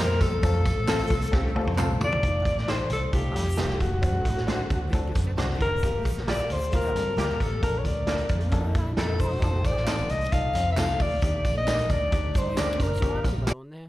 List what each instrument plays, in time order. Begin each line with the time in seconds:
Already playing: fingered electric bass F2, clean electric guitar G3 D#4, upright piano A#3
0.00 upright piano D#4 G4 A#4, alto saxophone A#4
0.10 snare
0.21 fingered electric bass E2, alto saxophone A4, kick, closed hi-hat, tambourine
0.43 fingered electric bass F2, upright piano A3 C4 F4 A4, kick, closed hi-hat, tambourine
0.65 fingered electric bass A1, kick, closed hi-hat, tambourine
0.87 upright piano A3 C4 F4 A4, clean electric guitar C4 F4 A4 C5, snare, clap, closed hi-hat, tambourine
0.99 closed hi-hat
1.10 fingered electric bass C2, kick, closed hi-hat, tambourine
1.22 closed hi-hat
1.32 fingered electric bass C2, upright piano A3 C4 F4 G4, kick, snare, tambourine
1.55 upright piano A3 C4 F4 A4, muted fingered electric bass stroke, high tom
1.67 fingered electric bass F2, high tom
1.77 fingered electric bass C2, upright piano A3 C4 F4 A4, clean electric guitar C4 F4 A4 C5, clap, mid tom, tambourine
2.00 fingered electric bass E2, alto saxophone D5, floor tom, tambourine
2.12 floor tom
2.22 fingered electric bass F1, upright piano A3 D#4 F4, kick, closed hi-hat
2.45 fingered electric bass A1, kick, closed hi-hat
2.58 snare
2.67 upright piano A3 D#4 G4, clean electric guitar A3 D#4 F4 C5, alto saxophone C5, snare, closed hi-hat
2.90 fingered electric bass C2, alto saxophone A4, closed hi-hat
3.12 fingered electric bass C2, upright piano A3 D#4 F4, alto saxophone G4, kick, closed hi-hat
3.36 fingered electric bass F2, closed hi-hat
3.57 fingered electric bass C2, upright piano A3 D#4 F4, clean electric guitar A3 D#4 F4 C5, snare, closed hi-hat
3.70 snare
3.80 fingered electric bass F1, alto saxophone F#4, kick, closed hi-hat
4.01 fingered electric bass F#2, upright piano C4 D4 F#4, kick, closed hi-hat
4.25 fingered electric bass A2, kick, closed hi-hat
4.37 snare
4.47 clean electric guitar A3 D4 F#4 C5, upright piano C4 D4 F#4, snare, closed hi-hat
4.70 fingered electric bass D2, kick, closed hi-hat
4.93 fingered electric bass D2, upright piano C4 D4 A4, kick, closed hi-hat
5.15 fingered electric bass F#2, kick, closed hi-hat
5.37 fingered electric bass C2, clean electric guitar A3 D4 F#4 C5, upright piano C4 D4 F#4, snare, closed hi-hat
5.50 snare
5.61 fingered electric bass F#1, alto saxophone A#4, kick, closed hi-hat
5.83 fingered electric bass G1, upright piano A#3 F4 G4, kick, closed hi-hat
6.05 fingered electric bass A#1, kick, closed hi-hat
6.17 snare
6.27 clean electric guitar A#3 F4 G4 D5, upright piano A#3 F4 G4, alto saxophone D5, snare, closed hi-hat
6.39 muted fingered electric bass stroke, closed hi-hat
6.50 fingered electric bass D2, alto saxophone C5, closed hi-hat
6.62 closed hi-hat
6.73 fingered electric bass D2, clean electric guitar A3 F4, upright piano A#3 F4 G4, alto saxophone A#4, kick, closed hi-hat
6.95 fingered electric bass G2, clean electric guitar C4 A4, closed hi-hat
7.17 fingered electric bass D2, upright piano A#3 F4 G4, clean electric guitar A#3 F4 G4 D5, snare, closed hi-hat
7.30 snare
7.40 fingered electric bass A1, alto saxophone A4, kick, closed hi-hat
7.62 fingered electric bass A#1, upright piano A#3 D4 A4, alto saxophone A#4, kick, closed hi-hat
7.78 alto saxophone C#5
7.85 fingered electric bass D2, alto saxophone D5, kick, closed hi-hat
8.07 upright piano A#3 D4 A#4, clean electric guitar D4 F4 A4 D5, snare, closed hi-hat
8.18 closed hi-hat
8.29 fingered electric bass F2, kick, closed hi-hat
8.40 closed hi-hat
8.51 fingered electric bass F2, upright piano A#3 D4 A4, kick, closed hi-hat
8.75 fingered electric bass A#2, kick, closed hi-hat
8.96 fingered electric bass F2, upright piano A#3 D4 A4, clean electric guitar D4 F4 A4 D5, alto saxophone A4, snare, closed hi-hat
9.20 fingered electric bass E1, alto saxophone C5, kick, open hi-hat
9.41 fingered electric bass F1, upright piano D#4 F4 A4, kick, closed hi-hat, tambourine
9.64 fingered electric bass A1, alto saxophone D5, kick, closed hi-hat, tambourine
9.76 snare
9.87 clean electric guitar C4 F4 A4 D#5, upright piano D#4 F4 A4, snare, clap, closed hi-hat, tambourine
9.98 closed hi-hat
10.09 fingered electric bass C2, alto saxophone D#5, closed hi-hat, tambourine
10.21 closed hi-hat
10.32 fingered electric bass C2, upright piano D#4 F4 A4, alto saxophone F5, kick, closed hi-hat, tambourine
10.55 fingered electric bass F2, closed hi-hat
10.72 alto saxophone E5
10.76 fingered electric bass C2, clean electric guitar C4 F4 A4 D#5, upright piano D#4 F4 A4, alto saxophone F5, snare, clap, closed hi-hat, tambourine
10.89 snare
11.00 fingered electric bass D2, alto saxophone D5, kick, open hi-hat, tambourine
11.22 fingered electric bass D#2, upright piano D4 D#4 G4, kick, closed hi-hat, tambourine
11.45 fingered electric bass A#1, kick, closed hi-hat, tambourine
11.57 alto saxophone D#5
11.67 clean electric guitar D4 G4 A#4 D5, upright piano D4 D#4 A#4, snare, clap, closed hi-hat, tambourine
11.79 closed hi-hat
11.89 fingered electric bass D2, alto saxophone D5, kick, closed hi-hat, tambourine
12.11 fingered electric bass D2, upright piano D4 D#4 G4, kick, closed hi-hat, tambourine
12.35 fingered electric bass G2, alto saxophone C5, kick, closed hi-hat
12.56 fingered electric bass D2, upright piano D4 D#4 G4, clean electric guitar D4 G4 A#4 D5, alto saxophone D5, snare, clap, closed hi-hat, tambourine
12.69 snare
12.80 fingered electric bass F#1, alto saxophone A#4, kick, closed hi-hat, tambourine
13.02 fingered electric bass G1, upright piano A#3 F4 G4, kick, closed hi-hat, tambourine
13.24 fingered electric bass A#1, kick, closed hi-hat, tambourine
13.47 upright piano A#3 F4 G4, clean electric guitar D4 F4 A#4 D5, alto saxophone D5, snare, clap, closed hi-hat, tambourine